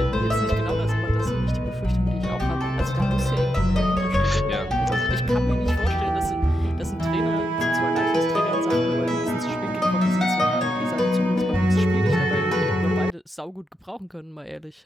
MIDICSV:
0, 0, Header, 1, 5, 480
1, 0, Start_track
1, 0, Key_signature, 1, "minor"
1, 0, Tempo, 381437
1, 162, Time_signature, 6, 3, 24, 8
1, 8803, Tempo, 378310
1, 8805, Key_signature, 4, "major"
1, 16551, End_track
2, 0, Start_track
2, 0, Title_t, "Mandolin"
2, 0, Program_c, 0, 25
2, 0, Note_on_c, 0, 71, 67
2, 146, Note_off_c, 0, 71, 0
2, 165, Note_on_c, 0, 72, 63
2, 382, Note_on_c, 0, 76, 82
2, 429, Note_off_c, 0, 72, 0
2, 613, Note_off_c, 0, 76, 0
2, 613, Note_on_c, 0, 72, 65
2, 844, Note_off_c, 0, 72, 0
2, 870, Note_on_c, 0, 71, 65
2, 1110, Note_off_c, 0, 71, 0
2, 1115, Note_on_c, 0, 69, 48
2, 1474, Note_off_c, 0, 69, 0
2, 1503, Note_on_c, 0, 72, 44
2, 1591, Note_off_c, 0, 72, 0
2, 1596, Note_on_c, 0, 71, 52
2, 2105, Note_off_c, 0, 71, 0
2, 2811, Note_on_c, 0, 66, 58
2, 3013, Note_off_c, 0, 66, 0
2, 3018, Note_on_c, 0, 67, 75
2, 3272, Note_off_c, 0, 67, 0
2, 3280, Note_on_c, 0, 69, 64
2, 3507, Note_off_c, 0, 69, 0
2, 3512, Note_on_c, 0, 72, 56
2, 3601, Note_off_c, 0, 72, 0
2, 3616, Note_on_c, 0, 72, 41
2, 3693, Note_off_c, 0, 72, 0
2, 3708, Note_on_c, 0, 72, 48
2, 3787, Note_off_c, 0, 72, 0
2, 3802, Note_on_c, 0, 72, 59
2, 3897, Note_off_c, 0, 72, 0
2, 3912, Note_on_c, 0, 72, 57
2, 3997, Note_off_c, 0, 72, 0
2, 4012, Note_on_c, 0, 72, 51
2, 4079, Note_off_c, 0, 72, 0
2, 4095, Note_on_c, 0, 72, 56
2, 4187, Note_off_c, 0, 72, 0
2, 4237, Note_on_c, 0, 71, 70
2, 4459, Note_on_c, 0, 76, 76
2, 4461, Note_off_c, 0, 71, 0
2, 4713, Note_off_c, 0, 76, 0
2, 4730, Note_on_c, 0, 75, 79
2, 4952, Note_off_c, 0, 75, 0
2, 4991, Note_on_c, 0, 73, 67
2, 5199, Note_off_c, 0, 73, 0
2, 5212, Note_on_c, 0, 73, 74
2, 5664, Note_off_c, 0, 73, 0
2, 5695, Note_on_c, 0, 66, 57
2, 5909, Note_off_c, 0, 66, 0
2, 5926, Note_on_c, 0, 67, 69
2, 6125, Note_off_c, 0, 67, 0
2, 6126, Note_on_c, 0, 71, 40
2, 6186, Note_off_c, 0, 71, 0
2, 6191, Note_on_c, 0, 69, 77
2, 6401, Note_off_c, 0, 69, 0
2, 6424, Note_on_c, 0, 72, 62
2, 6487, Note_off_c, 0, 72, 0
2, 6655, Note_on_c, 0, 71, 71
2, 7104, Note_off_c, 0, 71, 0
2, 7148, Note_on_c, 0, 69, 74
2, 7210, Note_off_c, 0, 69, 0
2, 7265, Note_on_c, 0, 69, 55
2, 7356, Note_off_c, 0, 69, 0
2, 7381, Note_on_c, 0, 67, 74
2, 8303, Note_off_c, 0, 67, 0
2, 9582, Note_on_c, 0, 68, 71
2, 10012, Note_off_c, 0, 68, 0
2, 10029, Note_on_c, 0, 69, 76
2, 10238, Note_off_c, 0, 69, 0
2, 10260, Note_on_c, 0, 71, 91
2, 10494, Note_off_c, 0, 71, 0
2, 10522, Note_on_c, 0, 75, 78
2, 10728, Note_off_c, 0, 75, 0
2, 10751, Note_on_c, 0, 73, 63
2, 10814, Note_off_c, 0, 73, 0
2, 10969, Note_on_c, 0, 71, 83
2, 11419, Note_off_c, 0, 71, 0
2, 11442, Note_on_c, 0, 76, 77
2, 11659, Note_off_c, 0, 76, 0
2, 12387, Note_on_c, 0, 75, 83
2, 12457, Note_off_c, 0, 75, 0
2, 12632, Note_on_c, 0, 76, 78
2, 12856, Note_off_c, 0, 76, 0
2, 12882, Note_on_c, 0, 78, 85
2, 13096, Note_off_c, 0, 78, 0
2, 13117, Note_on_c, 0, 75, 80
2, 13381, Note_off_c, 0, 75, 0
2, 13389, Note_on_c, 0, 73, 99
2, 13811, Note_off_c, 0, 73, 0
2, 13863, Note_on_c, 0, 71, 83
2, 14308, Note_off_c, 0, 71, 0
2, 14360, Note_on_c, 0, 71, 58
2, 14561, Note_off_c, 0, 71, 0
2, 15230, Note_on_c, 0, 71, 54
2, 15301, Note_off_c, 0, 71, 0
2, 15311, Note_on_c, 0, 69, 66
2, 15757, Note_off_c, 0, 69, 0
2, 15805, Note_on_c, 0, 71, 96
2, 16006, Note_off_c, 0, 71, 0
2, 16551, End_track
3, 0, Start_track
3, 0, Title_t, "Nylon-string guitar"
3, 0, Program_c, 1, 24
3, 159, Note_on_c, 1, 57, 54
3, 409, Note_on_c, 1, 64, 34
3, 420, Note_on_c, 1, 69, 31
3, 429, Note_on_c, 1, 72, 37
3, 632, Note_off_c, 1, 64, 0
3, 633, Note_off_c, 1, 57, 0
3, 635, Note_off_c, 1, 69, 0
3, 636, Note_off_c, 1, 72, 0
3, 644, Note_on_c, 1, 64, 28
3, 652, Note_on_c, 1, 69, 30
3, 661, Note_on_c, 1, 72, 37
3, 881, Note_on_c, 1, 52, 51
3, 1038, Note_off_c, 1, 64, 0
3, 1040, Note_off_c, 1, 69, 0
3, 1041, Note_off_c, 1, 72, 0
3, 1126, Note_on_c, 1, 69, 29
3, 1127, Note_on_c, 1, 64, 37
3, 1142, Note_on_c, 1, 72, 40
3, 1332, Note_off_c, 1, 64, 0
3, 1336, Note_off_c, 1, 69, 0
3, 1344, Note_off_c, 1, 72, 0
3, 1345, Note_on_c, 1, 64, 30
3, 1353, Note_off_c, 1, 52, 0
3, 1356, Note_on_c, 1, 69, 28
3, 1359, Note_on_c, 1, 72, 37
3, 1539, Note_off_c, 1, 64, 0
3, 1541, Note_off_c, 1, 69, 0
3, 1546, Note_off_c, 1, 72, 0
3, 1579, Note_on_c, 1, 59, 58
3, 1844, Note_on_c, 1, 66, 35
3, 1849, Note_on_c, 1, 71, 28
3, 1856, Note_on_c, 1, 75, 34
3, 2063, Note_off_c, 1, 59, 0
3, 2069, Note_off_c, 1, 66, 0
3, 2069, Note_off_c, 1, 71, 0
3, 2084, Note_on_c, 1, 66, 28
3, 2085, Note_on_c, 1, 71, 28
3, 2087, Note_off_c, 1, 75, 0
3, 2102, Note_on_c, 1, 75, 33
3, 2321, Note_on_c, 1, 54, 54
3, 2479, Note_off_c, 1, 66, 0
3, 2479, Note_off_c, 1, 71, 0
3, 2490, Note_off_c, 1, 75, 0
3, 2591, Note_on_c, 1, 66, 31
3, 2602, Note_on_c, 1, 71, 30
3, 2606, Note_on_c, 1, 75, 40
3, 2793, Note_off_c, 1, 66, 0
3, 2798, Note_off_c, 1, 54, 0
3, 2801, Note_off_c, 1, 71, 0
3, 2808, Note_on_c, 1, 66, 31
3, 2809, Note_off_c, 1, 75, 0
3, 2816, Note_on_c, 1, 71, 33
3, 2824, Note_on_c, 1, 75, 33
3, 2995, Note_off_c, 1, 66, 0
3, 3000, Note_off_c, 1, 71, 0
3, 3005, Note_off_c, 1, 75, 0
3, 3040, Note_on_c, 1, 60, 48
3, 3296, Note_on_c, 1, 67, 34
3, 3305, Note_on_c, 1, 72, 27
3, 3313, Note_on_c, 1, 76, 33
3, 3516, Note_off_c, 1, 72, 0
3, 3520, Note_off_c, 1, 60, 0
3, 3524, Note_off_c, 1, 67, 0
3, 3530, Note_off_c, 1, 76, 0
3, 3531, Note_on_c, 1, 72, 32
3, 3539, Note_on_c, 1, 67, 30
3, 3545, Note_on_c, 1, 76, 39
3, 3771, Note_on_c, 1, 55, 57
3, 3926, Note_off_c, 1, 72, 0
3, 3930, Note_off_c, 1, 67, 0
3, 3934, Note_off_c, 1, 76, 0
3, 4030, Note_on_c, 1, 67, 31
3, 4037, Note_on_c, 1, 72, 29
3, 4039, Note_on_c, 1, 76, 40
3, 4237, Note_off_c, 1, 67, 0
3, 4242, Note_off_c, 1, 76, 0
3, 4245, Note_off_c, 1, 55, 0
3, 4245, Note_off_c, 1, 72, 0
3, 4252, Note_on_c, 1, 67, 32
3, 4259, Note_on_c, 1, 76, 33
3, 4260, Note_on_c, 1, 72, 34
3, 4439, Note_off_c, 1, 67, 0
3, 4442, Note_off_c, 1, 76, 0
3, 4444, Note_off_c, 1, 72, 0
3, 4482, Note_on_c, 1, 54, 56
3, 4736, Note_on_c, 1, 66, 32
3, 4742, Note_on_c, 1, 69, 36
3, 4753, Note_on_c, 1, 73, 44
3, 4958, Note_off_c, 1, 66, 0
3, 4960, Note_off_c, 1, 54, 0
3, 4964, Note_off_c, 1, 69, 0
3, 4973, Note_on_c, 1, 66, 34
3, 4975, Note_off_c, 1, 73, 0
3, 4979, Note_on_c, 1, 69, 30
3, 4991, Note_on_c, 1, 73, 37
3, 5191, Note_on_c, 1, 49, 55
3, 5366, Note_off_c, 1, 66, 0
3, 5369, Note_off_c, 1, 69, 0
3, 5376, Note_off_c, 1, 73, 0
3, 5461, Note_on_c, 1, 66, 37
3, 5468, Note_on_c, 1, 69, 32
3, 5481, Note_on_c, 1, 73, 45
3, 5672, Note_off_c, 1, 49, 0
3, 5673, Note_off_c, 1, 69, 0
3, 5674, Note_off_c, 1, 66, 0
3, 5680, Note_off_c, 1, 73, 0
3, 5688, Note_on_c, 1, 66, 36
3, 5692, Note_on_c, 1, 69, 33
3, 5695, Note_on_c, 1, 73, 40
3, 5875, Note_off_c, 1, 66, 0
3, 5875, Note_off_c, 1, 69, 0
3, 5879, Note_off_c, 1, 73, 0
3, 5922, Note_on_c, 1, 59, 53
3, 6192, Note_on_c, 1, 67, 36
3, 6199, Note_on_c, 1, 71, 30
3, 6201, Note_on_c, 1, 76, 44
3, 6396, Note_off_c, 1, 59, 0
3, 6401, Note_off_c, 1, 67, 0
3, 6408, Note_off_c, 1, 71, 0
3, 6412, Note_off_c, 1, 76, 0
3, 6416, Note_on_c, 1, 67, 35
3, 6421, Note_on_c, 1, 71, 31
3, 6430, Note_on_c, 1, 76, 40
3, 6599, Note_off_c, 1, 67, 0
3, 6603, Note_off_c, 1, 71, 0
3, 6605, Note_off_c, 1, 76, 0
3, 6649, Note_on_c, 1, 59, 52
3, 6897, Note_on_c, 1, 71, 34
3, 6906, Note_on_c, 1, 66, 38
3, 6908, Note_on_c, 1, 75, 38
3, 7102, Note_off_c, 1, 66, 0
3, 7105, Note_off_c, 1, 75, 0
3, 7107, Note_off_c, 1, 71, 0
3, 7115, Note_on_c, 1, 66, 42
3, 7120, Note_off_c, 1, 59, 0
3, 7122, Note_on_c, 1, 71, 35
3, 7122, Note_on_c, 1, 75, 38
3, 7306, Note_off_c, 1, 66, 0
3, 7309, Note_off_c, 1, 75, 0
3, 7310, Note_off_c, 1, 71, 0
3, 7368, Note_on_c, 1, 52, 50
3, 7631, Note_on_c, 1, 64, 38
3, 7638, Note_on_c, 1, 67, 36
3, 7648, Note_on_c, 1, 71, 44
3, 7830, Note_off_c, 1, 64, 0
3, 7835, Note_off_c, 1, 67, 0
3, 7840, Note_off_c, 1, 52, 0
3, 7844, Note_off_c, 1, 71, 0
3, 7847, Note_on_c, 1, 64, 35
3, 7849, Note_on_c, 1, 67, 31
3, 7859, Note_on_c, 1, 71, 42
3, 8102, Note_on_c, 1, 47, 62
3, 8241, Note_off_c, 1, 64, 0
3, 8244, Note_off_c, 1, 67, 0
3, 8250, Note_off_c, 1, 71, 0
3, 8354, Note_on_c, 1, 64, 36
3, 8360, Note_on_c, 1, 67, 35
3, 8361, Note_on_c, 1, 71, 42
3, 8558, Note_off_c, 1, 64, 0
3, 8570, Note_off_c, 1, 47, 0
3, 8573, Note_on_c, 1, 64, 33
3, 8574, Note_off_c, 1, 71, 0
3, 8575, Note_off_c, 1, 67, 0
3, 8589, Note_on_c, 1, 67, 31
3, 8593, Note_on_c, 1, 71, 40
3, 8758, Note_off_c, 1, 64, 0
3, 8768, Note_off_c, 1, 67, 0
3, 8768, Note_off_c, 1, 71, 0
3, 8805, Note_on_c, 1, 52, 68
3, 9042, Note_on_c, 1, 64, 38
3, 9049, Note_on_c, 1, 68, 40
3, 9063, Note_on_c, 1, 71, 43
3, 9259, Note_off_c, 1, 64, 0
3, 9264, Note_off_c, 1, 68, 0
3, 9265, Note_off_c, 1, 71, 0
3, 9273, Note_on_c, 1, 64, 40
3, 9280, Note_on_c, 1, 71, 36
3, 9281, Note_off_c, 1, 52, 0
3, 9284, Note_on_c, 1, 68, 33
3, 9543, Note_on_c, 1, 47, 65
3, 9675, Note_off_c, 1, 64, 0
3, 9678, Note_off_c, 1, 68, 0
3, 9679, Note_off_c, 1, 71, 0
3, 9806, Note_on_c, 1, 64, 40
3, 9814, Note_on_c, 1, 68, 38
3, 9817, Note_on_c, 1, 71, 49
3, 10008, Note_off_c, 1, 64, 0
3, 10010, Note_off_c, 1, 47, 0
3, 10010, Note_off_c, 1, 68, 0
3, 10022, Note_off_c, 1, 71, 0
3, 10022, Note_on_c, 1, 64, 44
3, 10027, Note_on_c, 1, 68, 31
3, 10037, Note_on_c, 1, 71, 42
3, 10259, Note_on_c, 1, 52, 56
3, 10411, Note_off_c, 1, 64, 0
3, 10413, Note_off_c, 1, 68, 0
3, 10420, Note_off_c, 1, 71, 0
3, 10518, Note_on_c, 1, 64, 46
3, 10519, Note_on_c, 1, 68, 43
3, 10526, Note_on_c, 1, 71, 42
3, 10727, Note_off_c, 1, 52, 0
3, 10742, Note_off_c, 1, 64, 0
3, 10744, Note_off_c, 1, 68, 0
3, 10752, Note_off_c, 1, 71, 0
3, 10756, Note_on_c, 1, 64, 38
3, 10762, Note_on_c, 1, 68, 32
3, 10768, Note_on_c, 1, 71, 38
3, 10987, Note_on_c, 1, 47, 72
3, 11137, Note_off_c, 1, 64, 0
3, 11138, Note_off_c, 1, 68, 0
3, 11143, Note_off_c, 1, 71, 0
3, 11233, Note_on_c, 1, 64, 40
3, 11241, Note_on_c, 1, 68, 40
3, 11250, Note_on_c, 1, 71, 44
3, 11447, Note_off_c, 1, 47, 0
3, 11459, Note_off_c, 1, 64, 0
3, 11461, Note_off_c, 1, 68, 0
3, 11469, Note_off_c, 1, 71, 0
3, 11472, Note_on_c, 1, 64, 44
3, 11479, Note_on_c, 1, 68, 35
3, 11484, Note_on_c, 1, 71, 42
3, 11647, Note_off_c, 1, 64, 0
3, 11649, Note_off_c, 1, 68, 0
3, 11654, Note_off_c, 1, 71, 0
3, 11691, Note_on_c, 1, 47, 58
3, 11963, Note_on_c, 1, 59, 37
3, 11966, Note_on_c, 1, 63, 34
3, 11971, Note_on_c, 1, 66, 45
3, 12157, Note_off_c, 1, 47, 0
3, 12180, Note_off_c, 1, 59, 0
3, 12188, Note_off_c, 1, 63, 0
3, 12192, Note_off_c, 1, 66, 0
3, 12195, Note_on_c, 1, 59, 42
3, 12202, Note_on_c, 1, 63, 34
3, 12208, Note_on_c, 1, 66, 48
3, 12420, Note_on_c, 1, 54, 65
3, 12573, Note_off_c, 1, 59, 0
3, 12578, Note_off_c, 1, 63, 0
3, 12581, Note_off_c, 1, 66, 0
3, 12674, Note_on_c, 1, 59, 45
3, 12685, Note_on_c, 1, 63, 43
3, 12685, Note_on_c, 1, 66, 39
3, 12871, Note_off_c, 1, 59, 0
3, 12881, Note_off_c, 1, 54, 0
3, 12885, Note_off_c, 1, 63, 0
3, 12887, Note_on_c, 1, 59, 40
3, 12890, Note_off_c, 1, 66, 0
3, 12900, Note_on_c, 1, 63, 34
3, 12906, Note_on_c, 1, 66, 44
3, 13138, Note_on_c, 1, 47, 63
3, 13276, Note_off_c, 1, 59, 0
3, 13284, Note_off_c, 1, 63, 0
3, 13287, Note_off_c, 1, 66, 0
3, 13402, Note_on_c, 1, 59, 38
3, 13410, Note_on_c, 1, 63, 38
3, 13410, Note_on_c, 1, 66, 49
3, 13600, Note_off_c, 1, 47, 0
3, 13619, Note_off_c, 1, 59, 0
3, 13629, Note_off_c, 1, 63, 0
3, 13634, Note_on_c, 1, 59, 44
3, 13638, Note_off_c, 1, 66, 0
3, 13644, Note_on_c, 1, 63, 29
3, 13653, Note_on_c, 1, 66, 40
3, 13860, Note_on_c, 1, 54, 65
3, 14015, Note_off_c, 1, 59, 0
3, 14021, Note_off_c, 1, 63, 0
3, 14026, Note_off_c, 1, 66, 0
3, 14122, Note_on_c, 1, 59, 44
3, 14132, Note_on_c, 1, 63, 37
3, 14143, Note_on_c, 1, 66, 47
3, 14320, Note_off_c, 1, 59, 0
3, 14325, Note_off_c, 1, 54, 0
3, 14335, Note_on_c, 1, 59, 36
3, 14336, Note_off_c, 1, 63, 0
3, 14342, Note_off_c, 1, 66, 0
3, 14352, Note_on_c, 1, 63, 32
3, 14357, Note_on_c, 1, 66, 47
3, 14518, Note_off_c, 1, 59, 0
3, 14528, Note_off_c, 1, 63, 0
3, 14531, Note_off_c, 1, 66, 0
3, 14584, Note_on_c, 1, 54, 58
3, 14844, Note_on_c, 1, 66, 37
3, 14852, Note_on_c, 1, 68, 38
3, 14858, Note_on_c, 1, 69, 45
3, 15051, Note_off_c, 1, 54, 0
3, 15058, Note_off_c, 1, 68, 0
3, 15061, Note_off_c, 1, 69, 0
3, 15065, Note_off_c, 1, 66, 0
3, 15071, Note_on_c, 1, 68, 30
3, 15078, Note_on_c, 1, 69, 41
3, 15080, Note_on_c, 1, 66, 37
3, 15303, Note_on_c, 1, 49, 58
3, 15460, Note_off_c, 1, 68, 0
3, 15462, Note_off_c, 1, 69, 0
3, 15464, Note_off_c, 1, 66, 0
3, 15562, Note_on_c, 1, 66, 43
3, 15570, Note_on_c, 1, 68, 41
3, 15570, Note_on_c, 1, 69, 54
3, 15772, Note_off_c, 1, 49, 0
3, 15777, Note_off_c, 1, 68, 0
3, 15781, Note_off_c, 1, 66, 0
3, 15794, Note_on_c, 1, 66, 36
3, 15795, Note_off_c, 1, 69, 0
3, 15795, Note_on_c, 1, 68, 38
3, 15811, Note_on_c, 1, 69, 46
3, 16018, Note_on_c, 1, 54, 60
3, 16177, Note_off_c, 1, 68, 0
3, 16179, Note_off_c, 1, 66, 0
3, 16188, Note_off_c, 1, 69, 0
3, 16282, Note_on_c, 1, 68, 34
3, 16293, Note_on_c, 1, 66, 41
3, 16295, Note_on_c, 1, 69, 50
3, 16486, Note_off_c, 1, 54, 0
3, 16492, Note_off_c, 1, 66, 0
3, 16502, Note_off_c, 1, 68, 0
3, 16508, Note_off_c, 1, 69, 0
3, 16508, Note_on_c, 1, 66, 37
3, 16551, Note_off_c, 1, 66, 0
3, 16551, End_track
4, 0, Start_track
4, 0, Title_t, "Accordion"
4, 0, Program_c, 2, 21
4, 8794, Note_on_c, 2, 64, 96
4, 11623, Note_off_c, 2, 64, 0
4, 11673, Note_on_c, 2, 63, 98
4, 14273, Note_off_c, 2, 63, 0
4, 14549, Note_on_c, 2, 66, 104
4, 16551, Note_off_c, 2, 66, 0
4, 16551, End_track
5, 0, Start_track
5, 0, Title_t, "Upright bass"
5, 0, Program_c, 3, 32
5, 162, Note_on_c, 3, 33, 69
5, 479, Note_off_c, 3, 33, 0
5, 648, Note_on_c, 3, 45, 66
5, 880, Note_on_c, 3, 33, 66
5, 899, Note_off_c, 3, 45, 0
5, 1197, Note_off_c, 3, 33, 0
5, 1372, Note_on_c, 3, 45, 66
5, 1520, Note_off_c, 3, 45, 0
5, 1579, Note_on_c, 3, 35, 77
5, 1903, Note_off_c, 3, 35, 0
5, 2063, Note_on_c, 3, 47, 57
5, 2302, Note_on_c, 3, 35, 58
5, 2321, Note_off_c, 3, 47, 0
5, 2628, Note_off_c, 3, 35, 0
5, 2809, Note_on_c, 3, 35, 56
5, 2961, Note_off_c, 3, 35, 0
5, 3029, Note_on_c, 3, 36, 66
5, 3354, Note_off_c, 3, 36, 0
5, 3522, Note_on_c, 3, 48, 72
5, 3758, Note_on_c, 3, 36, 64
5, 3776, Note_off_c, 3, 48, 0
5, 4080, Note_off_c, 3, 36, 0
5, 4245, Note_on_c, 3, 48, 62
5, 4399, Note_off_c, 3, 48, 0
5, 4486, Note_on_c, 3, 30, 80
5, 4805, Note_off_c, 3, 30, 0
5, 4984, Note_on_c, 3, 42, 69
5, 5199, Note_on_c, 3, 30, 72
5, 5218, Note_off_c, 3, 42, 0
5, 5519, Note_off_c, 3, 30, 0
5, 5680, Note_on_c, 3, 42, 60
5, 5834, Note_off_c, 3, 42, 0
5, 5919, Note_on_c, 3, 35, 71
5, 6238, Note_off_c, 3, 35, 0
5, 6400, Note_on_c, 3, 47, 72
5, 6617, Note_on_c, 3, 35, 71
5, 6636, Note_off_c, 3, 47, 0
5, 6943, Note_off_c, 3, 35, 0
5, 7114, Note_on_c, 3, 39, 58
5, 7269, Note_off_c, 3, 39, 0
5, 7337, Note_on_c, 3, 40, 73
5, 7663, Note_off_c, 3, 40, 0
5, 7836, Note_on_c, 3, 52, 71
5, 8078, Note_on_c, 3, 40, 70
5, 8097, Note_off_c, 3, 52, 0
5, 8399, Note_off_c, 3, 40, 0
5, 8578, Note_on_c, 3, 52, 66
5, 8727, Note_off_c, 3, 52, 0
5, 14560, Note_on_c, 3, 42, 75
5, 15297, Note_off_c, 3, 42, 0
5, 15297, Note_on_c, 3, 54, 75
5, 16018, Note_off_c, 3, 54, 0
5, 16018, Note_on_c, 3, 42, 78
5, 16551, Note_off_c, 3, 42, 0
5, 16551, End_track
0, 0, End_of_file